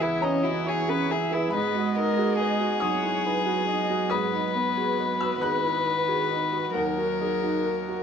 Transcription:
Already playing: C#2 E3 B3 E4 G#4 B4 E5 G#5
0.00 E4 G#4
0.21 C#4 E4 D#5 A#5
0.44 E4 F#4
0.65 E4 G#4 C#5
0.88 C#4 G#4 B4
1.09 E4 G#4 E5
1.30 E4 G#4 B4
1.50 G#2 G#3 F#4 G#4 D#5 B5
1.54 B3 B4
1.74 F#4 D#5
1.96 D#4 A#4
2.17 F#4 G#4
2.39 G#4 B4 D#5
2.60 F#4
2.80 F#3 D#4 G#4 C#5 D#6
3.03 E4
3.24 D#4 B4
3.45 F#4 G#4
3.67 D#4 D#5
3.90 F#4 F#5
4.10 G#2 G#4 B4 D#6
4.34 D#4 D#5
4.55 B3
4.77 F#4 G#4
4.98 B4 D#5
5.21 F#4 E6
5.42 D#3 D#4 G#4 B4 F#6
5.64 E4
5.86 D#4 B4
6.08 F#4 G#4
6.30 D#4 D#5
6.52 F#4 F#5
6.74 D#2 F#3 A#3 D#4 F#4 A#4 D#5 F#5
6.97 F#4 A#4
7.21 D#4 G#4
7.42 D#4 F#4
7.65 A#4
7.88 F#4

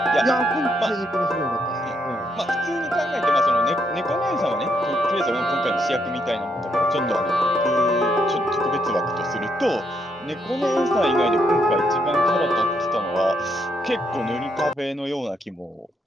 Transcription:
Already playing: F2 C3 F3 C5 D5 F5 G5
0.06 G#5
0.18 G5
0.29 F5
0.35 F3
0.40 G#5
0.51 G5
0.65 F5
0.99 F2
1.13 D5
1.30 C5
1.59 C3
2.20 F3
2.49 G5
2.84 F3
2.91 F5
3.23 D5
3.46 F2
3.78 C5
4.05 C3 C5
4.39 D5
4.51 C5
4.67 F3 D5
4.82 C5
4.93 D5
5.04 C5
5.20 F5
5.28 F3 F5
5.34 F5
5.42 F5
5.49 F5
5.56 F5
5.64 F5
5.71 F5
5.78 F5
5.86 F5
5.93 F2 F5
6.56 C3
6.73 D5
6.98 C5
7.10 D5
7.15 C5
7.20 F3
7.29 D5
7.41 C5
7.55 D5
7.65 C5
7.77 F3 D5
7.88 C5
8.01 G#4
8.17 G4
8.43 F2 G#4
8.60 C5
8.86 C5
9.04 C3
9.68 F3
10.29 F3
10.62 G4
10.77 F4
10.91 F2 G4
11.03 G#4
11.15 F4
11.26 G#4
11.38 G4
11.49 G#4
11.53 C3
11.63 G#4
11.79 C5
12.14 F3 D5
12.28 C5
12.50 D5
12.77 F3
13.16 C5
13.39 F2
14.00 C3
14.59 C5
14.64 F3

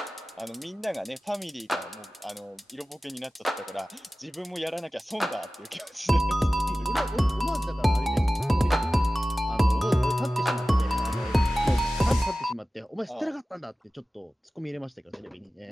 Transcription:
0.07 closed hi-hat
0.18 closed hi-hat
0.29 closed hi-hat
0.40 closed hi-hat
0.47 closed hi-hat
0.54 closed hi-hat
0.62 closed hi-hat
0.84 closed hi-hat
0.94 closed hi-hat
1.05 closed hi-hat
1.16 closed hi-hat
1.27 closed hi-hat
1.35 closed hi-hat
1.42 closed hi-hat
1.49 closed hi-hat
1.60 closed hi-hat
1.71 clap, closed hi-hat
1.82 closed hi-hat
1.93 closed hi-hat
2.04 closed hi-hat
2.15 closed hi-hat
2.22 closed hi-hat
2.29 closed hi-hat
2.37 closed hi-hat
2.59 closed hi-hat
2.70 closed hi-hat
2.81 closed hi-hat
2.92 closed hi-hat
3.03 closed hi-hat
3.10 closed hi-hat
3.17 closed hi-hat
3.24 closed hi-hat
3.35 closed hi-hat
3.46 clap, closed hi-hat
3.57 closed hi-hat
3.68 closed hi-hat
3.79 closed hi-hat
3.90 closed hi-hat
3.97 closed hi-hat
4.05 closed hi-hat
4.12 closed hi-hat
4.34 closed hi-hat
4.45 closed hi-hat
4.56 closed hi-hat
4.67 closed hi-hat
4.78 closed hi-hat
5.00 closed hi-hat
5.11 closed hi-hat
5.21 clap, closed hi-hat
5.32 closed hi-hat
5.43 closed hi-hat
5.54 closed hi-hat
5.65 closed hi-hat
5.72 closed hi-hat
5.80 closed hi-hat
5.87 closed hi-hat
6.09 G#1 B5, kick, closed hi-hat
6.20 closed hi-hat
6.31 D#6, closed hi-hat
6.42 G#1, kick, closed hi-hat
6.53 B5, closed hi-hat
6.60 closed hi-hat
6.67 closed hi-hat
6.75 closed hi-hat
6.86 B5, closed hi-hat
6.97 clap, closed hi-hat
7.08 closed hi-hat
7.19 G#1 C#6, kick, closed hi-hat
7.29 closed hi-hat
7.40 B5, closed hi-hat
7.48 closed hi-hat
7.55 closed hi-hat
7.62 closed hi-hat
7.84 A1 A5, kick, closed hi-hat
7.95 closed hi-hat
8.06 C#2 G#5, closed hi-hat
8.17 A1, kick, closed hi-hat
8.28 A5, closed hi-hat
8.35 C#3, closed hi-hat
8.43 closed hi-hat
8.50 A1 B5, kick, closed hi-hat
8.61 A1, kick, closed hi-hat
8.72 A5, clap, closed hi-hat
8.83 E2, closed hi-hat
8.94 A1 B5, kick, closed hi-hat
9.05 closed hi-hat
9.16 C#6, closed hi-hat
9.23 closed hi-hat
9.30 closed hi-hat
9.37 A5, closed hi-hat
9.59 B1 B5, kick, closed hi-hat, riser
9.70 closed hi-hat
9.81 B2 D#6, closed hi-hat
9.92 B2, kick, closed hi-hat
10.03 B5, closed hi-hat
10.10 closed hi-hat
10.18 closed hi-hat
10.25 closed hi-hat
10.36 B5, closed hi-hat
10.47 clap, closed hi-hat
10.58 closed hi-hat
10.69 B1 C#6, kick, closed hi-hat
10.80 closed hi-hat
10.91 B5, closed hi-hat
10.98 closed hi-hat
11.05 closed hi-hat
11.13 B2, closed hi-hat
11.24 B1
11.35 D#1 A#5, kick, closed hi-hat
11.46 closed hi-hat
11.56 G#5, closed hi-hat
11.67 D#1, kick, closed hi-hat
11.78 A#5, closed hi-hat
12.00 D#1 B5, kick, closed hi-hat
12.11 D#1, kick, closed hi-hat
12.22 A#5
12.44 B5

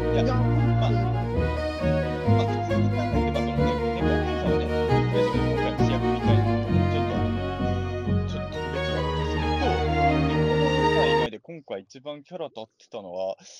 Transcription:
Already playing: A#1 A#2
0.00 D#4 F#4 A#4 D#5
0.44 D4 F4 F5
0.57 G#4
0.66 F4
0.81 F#4
0.89 F4
1.03 F#4
1.14 G#4
1.25 A#4
1.33 D#2 D#4 F#4 B4 D#5
1.57 D#4 F#4 D#5
1.79 D#2 D#4 F#4 C#5 D#5
2.03 D#4 F#4 B4 D#5
2.25 G#1 G#2 B3 F4 A#4 F5
2.47 B3 F4 G#4 F5
2.69 G#1 G#2 B3 F4 C#5 F5
2.91 B3 F4 B4 F5
3.13 D2 D3 A#3 F4 A#4 F5
3.35 A#3 F4 D5 F5
3.57 D2 D3 A#3 F4 B4 F5
3.79 A#3 F4 A#4 F5
4.02 D#2 D#3 A#3 F#4 G#4 D#5
4.25 A#3 F#4 D#5
4.46 D#2 D#3 A#3 F#4 A#4 D#5
4.68 A#3 F#4 A#4 D#5
4.90 B1 B2 G#3 D#4 G#4 D#5
5.12 G#3 D#4 B4 D#5
5.34 B1 B2 G#3 D#4 A#4 D#5
5.56 G#3 D#4 G#4 D#5
5.78 A#1 A#2 A#3 D#4 F#4 D#5
5.89 F4
6.00 A#3 D#4 F#4 D#5
6.22 G#1 G#2 A#3 F4 G#4 D5
6.35 F#4
6.44 A#3 F4 D5
6.67 F#1 F#2 A#3 D#4 F4 D#5
6.91 A#3 D#4 D#5
7.13 F#1 F#2 A#3 F#4 D#5
7.37 C#4 D#5
7.60 F#1 F#2 B3 D#5
7.82 A#3 D#5
8.06 F#1 F#2 G#3 D#5
8.29 F#3 D#5
8.51 D#2 D#3 D#4 F#4 A#4 A#5
8.75 C#5 C#6
8.97 G#4 B4 B5
9.20 A#4 A#5
9.42 G#4 A#4 G#5
9.64 F#4 F#5
9.86 C#4 F4 F5
10.09 D#4 D#5
10.32 D4 A#4 A#5
10.78 D#4 G#4
11.00 F4
11.22 F#4

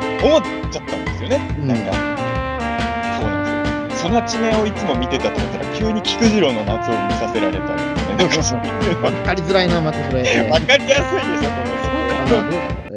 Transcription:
Already playing: A1 C4
0.01 A3 C4 D#4 A4, closed hi-hat
0.19 D#2, kick, cross-stick
0.44 A3 C4 D#4 A4, closed hi-hat
0.63 D#2, kick
0.87 A3 C4 D#4 A4, closed hi-hat
1.06 F#1, kick, cross-stick
1.30 A3 C4 D#4 A4, closed hi-hat
1.49 G1, kick
1.74 A#3 D4 G4, closed hi-hat
1.92 A1 D4, kick, snare
2.17 A#1 A#3 C4 D4 G4, closed hi-hat
2.35 D2, kick
2.59 A#3 D4 G4, closed hi-hat
2.78 D#2, kick, snare
3.02 F#1 A#3 D4 G4, closed hi-hat
3.21 G1 D4, kick
3.45 A#3 D4 G4, closed hi-hat
3.65 A1, kick, snare
3.89 A#3 C4 D4 G4, closed hi-hat
4.07 G1 A#3, kick
4.32 A3 A#3 D4 G4, closed hi-hat
4.51 F1 G3, kick, snare
4.75 C#2 F3 A#3 D4 G4, closed hi-hat
4.94 D2, kick
5.18 A3 D4 F4 A4, closed hi-hat
5.36 C2 G3, kick, snare
5.62 A3 D4 F4 A4, closed hi-hat
5.81 D2 F3, kick
6.05 G3 D4 F4 A4, closed hi-hat
6.24 A1 F3, kick, snare
6.48 D4 F4 A4, closed hi-hat
6.67 A1 F4, kick
6.91 C4 D#4 A4, closed hi-hat
7.09 D2, kick, snare
7.34 C4 D#4 A4, closed hi-hat
7.49 D#4, kick
7.53 C2 D4
7.76 C4 D#4 A4, closed hi-hat
7.96 D2 C4, kick, snare
8.19 F#1 C4 D#4 A4, closed hi-hat
8.39 G1 A#3, kick
8.63 A3 A#3 D4 G4, closed hi-hat
8.81 A#1, kick, snare
9.06 G3 A#3 D4 G4, closed hi-hat
9.25 D2, kick
9.48 A#3 D4 G4, closed hi-hat
9.68 D#2 A#3, kick, snare
9.92 F#1 A#3 D4 G4, closed hi-hat
10.11 G1, kick
10.34 A#3 D4 G4, closed hi-hat
10.54 A1, kick, snare
10.78 A#3 D4 G4, closed hi-hat
10.97 G1 C4, kick
11.21 A#3 D4 G4, closed hi-hat
11.41 F1 A#3, kick, snare
11.64 C#2 A#3 C4 D4 G4, closed hi-hat
11.84 D2, kick
12.08 D4 F4 A4, closed hi-hat
12.26 D#2 D4, kick, snare
12.51 C4 D4 F4 A4, closed hi-hat
12.70 D2, kick

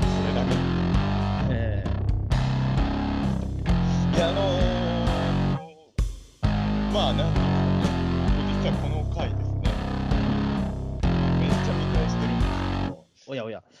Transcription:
0.01 F#1 F#2 C#3 F#3, kick, crash
0.47 F1 F2 C3 F3
0.51 snare
0.94 G1 G2 D3 G3, kick
1.20 snare
1.39 C1 C2 G2, high tom
1.84 C1 C2 G2, mid tom
2.09 kick
2.31 C1 C2 G2 C3, kick, crash, splash
2.77 C#1 C#2 G#2 C#3, kick
3.22 C1 C2 G2, open hi-hat
3.68 F1 F2 C3 F3, kick
4.14 F#1 F#2 C#3 F#3, snare, open hi-hat
4.60 A#1 A#2 F3 A#3, kick
5.06 F#1 F#2 C#3 F#3, kick, open hi-hat
5.98 kick, open hi-hat
6.43 G#1 G#2 D#3 G#3, kick
6.90 open hi-hat
7.35 F#1 F#2 C#3 F#3, kick
7.81 F1 F2 C3 F3, snare, open hi-hat
8.27 G1 G2 D3 G3, kick
8.53 snare
8.73 C1 C2 G2, open hi-hat
9.19 C1 C2 G2
9.65 C1 C2 G2 C3, kick, open hi-hat
10.11 C#1 C#2 G#2 C#3, kick
10.57 C1 C2 G2, open hi-hat
11.03 F1 F2 C3 F3, kick
11.48 F#1 F#2 C#3 F#3, snare, open hi-hat
11.95 A#1 A#2 F3 A#3, kick
12.20 snare
12.40 F#1 F#2 C#3 F#3, kick, open hi-hat

